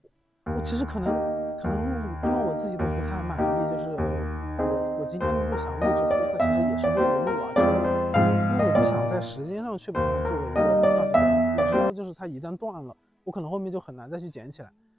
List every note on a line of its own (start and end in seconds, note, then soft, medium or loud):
0.46 1.04 D#2 soft
1.06 1.48 A#3 soft
1.06 1.48 D#4 soft
1.06 1.48 G4 soft
1.64 2.20 D#2 soft
2.23 2.64 A#3 soft
2.23 2.64 D#4 soft
2.23 2.64 G4 soft
2.79 3.36 D#2 medium
3.38 3.80 A#3 soft
3.38 3.81 D#4 soft
3.38 3.81 G4 soft
3.98 4.57 D#2 medium
4.58 5.04 C4 soft
4.58 5.04 D#4 soft
4.58 5.04 G#4 soft
5.21 5.80 D#2 soft
5.21 5.39 C5 medium
5.52 5.82 A#4 soft
5.82 6.25 A#3 soft
5.82 6.25 D#4 soft
5.82 6.25 G4 soft
5.82 6.11 D#5 medium
6.11 6.28 D5 medium
6.40 6.97 E2 soft
6.40 6.80 E5 medium
6.84 6.98 D5 medium
6.97 7.40 A#3 soft
6.97 7.41 C4 soft
6.97 7.40 G4 soft
6.97 7.27 C5 medium
7.27 7.56 A#4 medium
7.56 8.13 F2 medium
7.56 8.11 G#3 soft
7.56 8.11 C4 soft
7.56 8.12 F4 soft
7.56 7.74 D5 medium
7.84 8.11 C5 medium
8.14 8.73 G#2 medium
8.14 8.71 F3 soft
8.14 8.71 C4 soft
8.14 8.72 F4 soft
8.14 8.59 F5 medium
8.59 8.75 D#5 medium
8.75 9.18 A#2 soft
8.75 9.24 A#3 soft
8.75 9.24 F4 soft
8.75 9.11 D5 medium
9.95 10.54 D#2 soft
9.95 10.25 C5 medium
10.25 10.52 A#4 soft
10.56 10.99 G3 soft
10.56 10.99 A#3 soft
10.56 11.00 D#4 soft
10.56 10.85 D#5 medium
10.83 11.02 D5 medium
11.14 11.71 E2 medium
11.14 11.58 E5 medium
11.58 11.73 D5 medium
11.72 11.90 G3 soft
11.72 11.90 A#3 soft
11.72 11.90 C4 soft
11.72 11.90 C5 medium